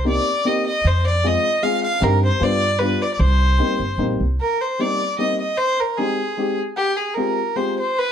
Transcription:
Already playing: upright bass C2
0.05 upright piano A#3 C4 D#4 G4, violin D5
0.45 upright piano A#3 C4 D#4 G4, violin D#5
0.67 violin D#5
0.85 upright bass F2, violin C5
1.07 violin D5
1.24 upright piano G#3 C4 F4 G#4, violin D#5
1.62 upright piano G#3 C4 F4 G#4, violin F5
1.84 violin F5
2.00 upright bass G2, upright piano G3 C4 D#4 G4, violin A#4
2.25 violin C5
2.39 upright bass G2, upright piano G3 B3 D4 F4, violin D5
2.79 upright piano G3 B3 D4 F4, violin B4
3.02 violin D5
3.14 violin D5
3.19 upright bass C2, violin C5
3.58 upright piano G3 A#3 C4 D#4
3.79 upright bass G1
3.98 upright bass A#1, upright piano G3 A#3 C4 D#4
4.20 upright bass C2
4.41 violin A#4
4.61 violin C5
4.79 upright piano G3 A#3 C4 D#4, violin D5
5.18 upright piano G3 A#3 C4 D#4, violin D#5
5.41 violin D#5
5.57 violin C5
5.80 violin A#4
5.97 upright piano G#3 C4 D#4 G4, violin G#4
6.37 upright piano G#3 C4 D#4 G4
6.77 violin G4
6.96 violin G#4
7.14 upright piano G#3 C4, violin A#4
7.18 upright piano F4 G4
7.55 upright piano G#3 C4 F4 G4, violin C5
7.80 violin C5
7.99 violin B4

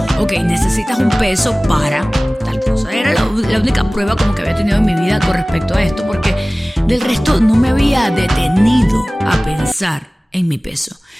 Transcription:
Already playing: analog synth lead E5
0.09 analog synth bass C2, kick, snare, clap, closed hi-hat
0.23 analog synth lead D5, closed hi-hat
0.35 analog synth bass A1, analog synth lead G5, closed hi-hat
0.49 closed hi-hat
0.61 analog synth bass A2, analog synth lead A5, kick, closed hi-hat
0.74 closed hi-hat
0.87 analog polysynth G3 B3 C4 D4, analog synth lead F#5, closed hi-hat
1.00 analog synth bass G2, closed hi-hat
1.12 analog synth bass A2, kick, snare, clap, closed hi-hat
1.38 analog synth bass A1, analog polysynth G3 B3 C4 D4, analog synth lead E5, closed hi-hat
1.51 analog synth bass G1, closed hi-hat
1.64 analog synth bass A1, analog polysynth G3 B3 C4 E4, analog synth lead D5, kick, closed hi-hat
1.90 closed hi-hat
2.02 analog synth bass A1, analog synth lead C5, closed hi-hat
2.14 analog synth bass C2, kick, snare, clap, closed hi-hat
2.28 closed hi-hat
2.40 analog synth bass A1, closed hi-hat
2.54 closed hi-hat
2.66 analog synth bass A2, kick, closed hi-hat
2.79 closed hi-hat
2.92 analog polysynth G3 B3 C4 D4, closed hi-hat
3.05 analog synth bass G2, closed hi-hat
3.17 analog synth bass A2, kick, snare, clap, closed hi-hat
3.43 analog synth bass A1, analog polysynth G3 B3 C4 E4, closed hi-hat
3.56 analog synth bass F#1, closed hi-hat
3.69 analog synth bass E1, analog polysynth G3 A3 D4 F#4, kick, closed hi-hat
3.94 closed hi-hat
4.07 analog synth bass E1, closed hi-hat
4.19 analog synth bass G1, analog synth lead D5, kick, snare, clap, closed hi-hat
4.33 closed hi-hat
4.45 analog synth bass E1, analog synth lead E5, closed hi-hat
4.58 closed hi-hat
4.65 analog synth lead F5
4.71 analog synth bass E2, analog synth lead F#5, kick, closed hi-hat
4.84 closed hi-hat
4.97 analog polysynth G3 A3 D4 F#4, closed hi-hat
5.10 analog synth bass D2, closed hi-hat
5.22 analog synth bass E2, analog synth lead F#5, kick, snare, clap, closed hi-hat
5.48 analog synth bass E1, analog polysynth G3 A3 D4 E4, analog synth lead E5, closed hi-hat
5.61 analog synth bass F#1, closed hi-hat
5.74 analog synth bass E1, analog polysynth G3 A3 D4 F#4, analog synth lead D5, kick, closed hi-hat
5.87 closed hi-hat
6.00 closed hi-hat
6.13 analog synth bass E1, closed hi-hat
6.24 analog synth bass G1, kick, snare, clap, closed hi-hat
6.38 closed hi-hat
6.51 analog synth bass E1, closed hi-hat
6.64 closed hi-hat
6.76 analog synth bass E2, kick, closed hi-hat
7.01 analog polysynth G3 A3 D4 F#4, clap, closed hi-hat
7.15 analog synth bass D2, closed hi-hat
7.28 analog synth bass E2, analog polysynth B4 E5, kick, clap, closed hi-hat, high tom
7.41 analog polysynth A4 D5
7.53 analog synth bass E1, analog polysynth F#4 B4, mid tom, open hi-hat
7.66 analog synth bass G1, analog polysynth E4 A4, closed hi-hat, floor tom
7.79 analog synth bass A1, analog polysynth B3 C4 D4 G4, muted clean electric guitar stroke, kick, closed hi-hat
7.92 clean electric guitar C4 D4 G4 B4
8.05 clean electric guitar C4 D4 G4 B4, analog synth lead F#5, closed hi-hat
8.17 analog synth bass A1, muted clean electric guitar stroke, closed hi-hat
8.30 analog synth bass C2, kick, snare, clap, closed hi-hat
8.43 muted clean electric guitar stroke, closed hi-hat
8.56 analog synth bass A1, clean electric guitar C4 D4 G4 B4, analog synth lead A5, closed hi-hat
8.69 clean electric guitar C4 D4 G4 B4, closed hi-hat
8.82 analog synth bass A2, analog synth lead B5, muted clean electric guitar stroke, kick, closed hi-hat
8.95 muted clean electric guitar stroke, closed hi-hat
9.07 analog polysynth B3 C4 D4 G4, analog synth lead G5, closed hi-hat
9.20 analog synth bass G2, muted clean electric guitar stroke, closed hi-hat
9.33 analog synth bass A2, kick, snare, clap, closed hi-hat
9.46 clean electric guitar C4 D4 G4 B4
9.58 analog synth bass A1, analog polysynth B3 C4 D4 G4, clean electric guitar C4 D4 G4 B4, analog synth lead F#5, closed hi-hat

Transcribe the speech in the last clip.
ok, necesitas un peso para tal cosa. Era la única prueba como que había tenido en mi vida con respecto a esto, porque del resto no me había detenido a pensar en mi peso.